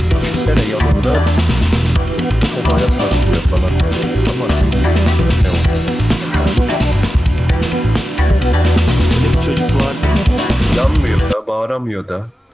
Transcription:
Already playing: E3 D4 F#4 G4
0.00 E1, ride
0.11 E1 E3 E4 F#4 G4 D5, kick, ride
0.23 snare
0.34 B3, ride, high conga
0.46 A1
0.57 D3, snare, ride
0.80 D2 E4 F#4 G4 D5, ride
0.91 G3, kick, high conga, low conga
1.03 B1 B3, ride
1.15 E2 D4 E4 F#4 G4 D5
1.26 D4, snare, ride
1.38 snare
1.49 B1, snare, ride, high conga
1.61 E1, snare
1.72 E1, snare, ride
1.84 snare
1.95 E1 E3 E4 F#4 G4 D5, kick, ride
2.07 ride
2.18 B3, ride, high conga
2.30 A1, ride
2.41 D3, snare, ride
2.65 D2 E4 F#4 G4 D5, ride
2.76 G3, snare, high conga
2.88 B3, kick, ride
2.99 D4 E4 F#4 G4 D5, snare
3.11 B1 D4, snare, ride
3.22 G1, ride
3.33 snare, ride, high conga
3.45 E1, kick
3.56 kick, ride
3.68 E1, ride
3.79 E1 E3 E4 F#4 G4 D5, kick, ride
3.91 snare
4.02 B3, ride, high conga
4.15 A1
4.25 D3, snare, ride
4.49 D2 E4 F#4 G4 D5, snare, ride
4.61 G3, kick, high conga, low conga
4.72 B1 B3, ride
4.84 E2 D4 E4 F#4 G4 D5
4.95 G3, snare, ride
5.06 E4 F#4 G4 E5, snare
5.19 B1 E3, ride, high conga
5.29 E1, snare
5.41 E1, kick, open hi-hat
5.53 snare
5.64 E1 E3 E4 F#4 G4 B4 D5, kick, ride
5.76 ride
5.87 B3, ride, high conga
5.99 A1, ride
6.10 D3, snare, ride
6.34 D2 E4 F#4 G4 D5, ride
6.45 G3, snare, high conga
6.57 B3, kick, ride
6.68 D4 E4 F#4 G4 D5, snare
6.80 B1 D4, snare, ride
6.92 G1, ride
7.03 snare, ride, high conga
7.15 E1, kick
7.26 kick, ride
7.38 E1, ride
7.49 E1 E3 E4 F#4 G4 D5, kick, ride
7.61 snare
7.72 B3, ride, high conga
7.84 A1
7.95 D3, snare, ride
8.18 D2 E4 F#4 G4 D5, ride
8.30 G3, kick, high conga, low conga
8.42 B1 B3, ride
8.53 E2 D4 E4 F#4 G4 D5
8.65 D4, snare, ride
8.76 snare
8.87 B1, snare, ride, high conga
8.99 E1, snare
9.11 E1, snare, ride
9.22 snare
9.33 E1 E3 E4 F#4 G4 D5, kick, ride
9.45 ride
9.57 B3, ride, high conga
9.69 A1, ride
9.80 D3, snare, ride
10.03 D2 E4 F#4 G4 D5, ride
10.15 G3, snare, high conga
10.26 B3, kick, ride
10.37 D4 E4 F#4 G4 D5, snare
10.50 B1 D4, snare, ride
10.61 G1, snare, ride
10.72 snare, ride, high conga
10.84 E1, kick
10.95 kick, ride
11.07 E1, ride
11.18 E1 E3 E4 F#4 G4 D5, kick, ride

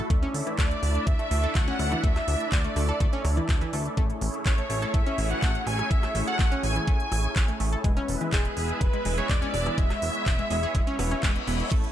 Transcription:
Already playing: A3 E4
0.10 D2 A3 D4 A4 D5 E5, kick, closed hi-hat
0.23 C#4 C#5, closed hi-hat
0.34 D2, open hi-hat
0.47 E3 E4, closed hi-hat
0.58 D2 A3 A4 D5, kick, clap, closed hi-hat
0.71 closed hi-hat
0.83 D2, open hi-hat
0.95 closed hi-hat
1.07 D2 E5, kick, closed hi-hat
1.19 A3 A4, closed hi-hat
1.31 D2 A3 A4, open hi-hat
1.43 A4 A5, closed hi-hat
1.55 D2 A3 A4 F#5, kick, clap, closed hi-hat
1.68 C#4 C#5, closed hi-hat
1.79 D2, cross-stick, open hi-hat
1.92 E3 E4, cross-stick, closed hi-hat
2.04 D2 A3 A4 E5, kick, closed hi-hat
2.16 cross-stick, clap, closed hi-hat
2.28 D2, open hi-hat
2.40 closed hi-hat
2.52 D2 D5, kick, clap, closed hi-hat
2.64 A3 A4, closed hi-hat
2.76 D2 A3 A4, open hi-hat
2.89 A4 A5, closed hi-hat
3.00 D2 A3 A4, kick, closed hi-hat
3.13 C#4 C#5, closed hi-hat
3.25 D2, cross-stick, open hi-hat
3.37 E3 E4, closed hi-hat
3.49 D2 A4 A5, kick, clap, closed hi-hat
3.61 E3 E4, closed hi-hat
3.73 D2 A3 A4, open hi-hat
3.85 closed hi-hat
3.97 A1 A3 C#4 E4 G#4 A4 C#5, kick, closed hi-hat
4.10 closed hi-hat
4.21 A1, open hi-hat
4.34 closed hi-hat
4.46 A1 C#5, kick, clap, closed hi-hat
4.58 A3 A4, closed hi-hat
4.70 A1 A3 A4, open hi-hat
4.82 A4 A5, closed hi-hat
4.94 A1 A3 A4 E5, kick, closed hi-hat
5.06 C#4 C#5, closed hi-hat
5.18 A1, open hi-hat
5.31 E3 E4 F#5, closed hi-hat
5.42 A1 A3 A4, kick, clap, closed hi-hat
5.55 closed hi-hat
5.67 A1 G#5, cross-stick, open hi-hat
5.79 cross-stick, closed hi-hat
5.91 A1 E5, kick, closed hi-hat
6.03 A3 A4, cross-stick, clap, closed hi-hat
6.15 A1 A3 A4, open hi-hat
6.27 A4 F#5 A5, closed hi-hat
6.39 A1 A3 A4, kick, clap, closed hi-hat
6.52 C#4 C#5, closed hi-hat
6.63 A1 G#5, open hi-hat
6.76 E3 E4, closed hi-hat
6.87 A1 A3 A4 G#5, kick, closed hi-hat
7.00 closed hi-hat
7.12 A1, cross-stick, open hi-hat
7.24 closed hi-hat
7.36 A1, kick, clap, closed hi-hat
7.48 A3 A4, closed hi-hat
7.60 A1 A3 A4, open hi-hat
7.72 A4 A5, closed hi-hat
7.84 E1 G#3 B3 E4 G#4 B4 E5, kick, closed hi-hat
7.97 C#4 C#5, closed hi-hat
8.08 E1, open hi-hat
8.21 E3 E4, closed hi-hat
8.33 E1 G#3 G#4, kick, clap, closed hi-hat
8.45 closed hi-hat
8.57 E1, open hi-hat
8.69 closed hi-hat
8.81 E1 B4, kick, closed hi-hat
8.93 G#3 G#4, closed hi-hat
9.05 E1 G#3 G#4, open hi-hat
9.18 G#4 C#5 G#5, closed hi-hat
9.29 E1 G#3 G#4 D5, kick, clap, closed hi-hat
9.42 C#4 C#5, closed hi-hat
9.54 E1, cross-stick, open hi-hat
9.66 E3 E4, cross-stick, closed hi-hat
9.78 E1 G#3 G#4 C#5 E5, kick, closed hi-hat
9.90 cross-stick, clap, closed hi-hat
10.02 E1, open hi-hat
10.15 closed hi-hat
10.26 E1, kick, clap, closed hi-hat
10.39 G#3 G#4, closed hi-hat
10.51 E1 G#3 G#4, open hi-hat
10.63 G#4 G#5, closed hi-hat
10.75 E1 G#3 G#4, kick, closed hi-hat, reverse cymbal
10.87 C#4 C#5, closed hi-hat
10.99 E1 B3 B4, cross-stick, open hi-hat
11.11 C#4 C#5, closed hi-hat
11.23 E1 G#3 G#4, kick, clap, closed hi-hat
11.36 closed hi-hat
11.47 E1 B3 B4, open hi-hat
11.60 closed hi-hat
11.71 A1 A3 C#4 A4 C#5, kick, closed hi-hat, ride, crash
11.84 closed hi-hat

